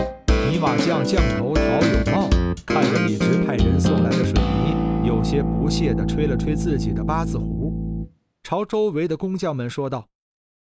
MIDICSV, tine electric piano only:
0, 0, Header, 1, 2, 480
1, 0, Start_track
1, 0, Key_signature, 0, "minor"
1, 0, Tempo, 510204
1, 265, Time_signature, 4, 2, 24, 8
1, 9306, End_track
2, 0, Start_track
2, 0, Title_t, "Tine electric piano"
2, 0, Program_c, 0, 4
2, 262, Note_on_c, 0, 55, 76
2, 266, Note_on_c, 0, 60, 72
2, 267, Note_on_c, 0, 62, 73
2, 267, Note_on_c, 0, 64, 71
2, 275, Note_on_c, 0, 71, 86
2, 791, Note_off_c, 0, 55, 0
2, 793, Note_off_c, 0, 60, 0
2, 794, Note_off_c, 0, 62, 0
2, 794, Note_off_c, 0, 64, 0
2, 798, Note_off_c, 0, 71, 0
2, 876, Note_on_c, 0, 60, 68
2, 877, Note_on_c, 0, 55, 80
2, 879, Note_on_c, 0, 64, 74
2, 882, Note_on_c, 0, 62, 72
2, 887, Note_on_c, 0, 71, 89
2, 1397, Note_off_c, 0, 60, 0
2, 1398, Note_off_c, 0, 55, 0
2, 1399, Note_off_c, 0, 64, 0
2, 1400, Note_off_c, 0, 62, 0
2, 1403, Note_off_c, 0, 71, 0
2, 1464, Note_on_c, 0, 62, 86
2, 1466, Note_on_c, 0, 55, 90
2, 1466, Note_on_c, 0, 74, 101
2, 1467, Note_on_c, 0, 60, 78
2, 1467, Note_on_c, 0, 64, 82
2, 1887, Note_off_c, 0, 62, 0
2, 1888, Note_off_c, 0, 55, 0
2, 1888, Note_off_c, 0, 74, 0
2, 1889, Note_off_c, 0, 60, 0
2, 1889, Note_off_c, 0, 64, 0
2, 1946, Note_on_c, 0, 55, 80
2, 1946, Note_on_c, 0, 60, 68
2, 1950, Note_on_c, 0, 74, 86
2, 1951, Note_on_c, 0, 62, 69
2, 1954, Note_on_c, 0, 64, 75
2, 2185, Note_off_c, 0, 55, 0
2, 2185, Note_off_c, 0, 60, 0
2, 2187, Note_off_c, 0, 62, 0
2, 2187, Note_off_c, 0, 74, 0
2, 2189, Note_off_c, 0, 64, 0
2, 2537, Note_on_c, 0, 56, 70
2, 2538, Note_on_c, 0, 60, 57
2, 2541, Note_on_c, 0, 63, 56
2, 2548, Note_on_c, 0, 70, 71
2, 2550, Note_on_c, 0, 67, 59
2, 2962, Note_off_c, 0, 56, 0
2, 2962, Note_off_c, 0, 60, 0
2, 2964, Note_off_c, 0, 63, 0
2, 2967, Note_off_c, 0, 70, 0
2, 2968, Note_off_c, 0, 67, 0
2, 3019, Note_on_c, 0, 56, 70
2, 3023, Note_on_c, 0, 63, 59
2, 3027, Note_on_c, 0, 70, 75
2, 3029, Note_on_c, 0, 60, 65
2, 3029, Note_on_c, 0, 67, 63
2, 3549, Note_off_c, 0, 56, 0
2, 3550, Note_off_c, 0, 63, 0
2, 3553, Note_off_c, 0, 60, 0
2, 3553, Note_off_c, 0, 67, 0
2, 3553, Note_off_c, 0, 70, 0
2, 3620, Note_on_c, 0, 72, 91
2, 3622, Note_on_c, 0, 56, 78
2, 3623, Note_on_c, 0, 60, 78
2, 3625, Note_on_c, 0, 63, 70
2, 3627, Note_on_c, 0, 67, 72
2, 4046, Note_off_c, 0, 56, 0
2, 4046, Note_off_c, 0, 72, 0
2, 4047, Note_off_c, 0, 60, 0
2, 4048, Note_off_c, 0, 63, 0
2, 4049, Note_off_c, 0, 67, 0
2, 4083, Note_on_c, 0, 55, 65
2, 4090, Note_on_c, 0, 60, 61
2, 4100, Note_on_c, 0, 62, 60
2, 4112, Note_on_c, 0, 64, 59
2, 4124, Note_on_c, 0, 71, 73
2, 7523, Note_off_c, 0, 55, 0
2, 7530, Note_off_c, 0, 60, 0
2, 7540, Note_off_c, 0, 62, 0
2, 7552, Note_off_c, 0, 64, 0
2, 7564, Note_off_c, 0, 71, 0
2, 9306, End_track
0, 0, End_of_file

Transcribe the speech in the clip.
泥瓦匠匠头陶有茂看着李直派人送来的水泥，有些不屑地吹了吹自己的八字胡，朝周围的工匠们说道。